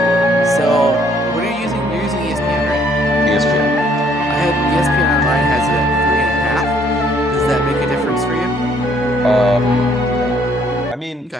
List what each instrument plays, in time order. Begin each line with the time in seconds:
Already playing: double bass section A#1, cello section A#2, viola section C#3 F3, violin section D#4 G4 A#5, clarinet C#5
0.24 violin section C#4 F4 G#5
0.58 violin section C4 G5, clarinet D#5
0.93 violin section A#3 F4 F5, viola section C#4, clarinet C#5
1.30 viola section A#3, violin section D#5
1.64 double bass section C2, cello section C3, viola section G#3, violin section D#4 C#5
1.99 violin section A#5
2.33 double bass section D2, cello section D3, viola section F3 A3, violin section D4 F4 A5, clarinet D5
2.69 viola section A3, violin section B5
3.03 viola section B3, violin section D4 F#4 A5
3.41 violin section D4
3.77 viola section A3, violin section F4 F5, clarinet A5
4.15 viola section F3, violin section F#5
4.50 viola section B3, violin section F5
4.86 clarinet G#5, violin section A5
5.21 viola section F3 A3, violin section D4 F4 F5, clarinet A5
5.92 viola section F#3, violin section C#4 A4 F5
6.29 viola section F3
6.61 viola section A3, violin section D4 A5, clarinet F5
7.01 clarinet A4
7.37 double bass section C#2, cello section C#3, viola section F3 A3, violin section D4 F#5
7.71 viola section F3, clarinet B4, violin section F5
8.07 double bass section B1, cello section B2, viola section F#3 B3, violin section D4 F#5, clarinet F#4
8.46 viola section A3
8.83 viola section G#3 B3, violin section C#4 G#5, clarinet B4
9.21 violin section B3 A5
9.57 violin section D4 G#5, clarinet B4
9.93 violin section F#4 F#5
10.29 viola section D3 F#3, violin section B3 G#5
10.69 violin section C#4
10.85 clarinet D5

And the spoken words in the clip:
So, what are you using? You're using ESPN, right? ESPN. I have ESPN on mine has it at three and a half. Does that make a difference for you? Um, no. I mean, Okay.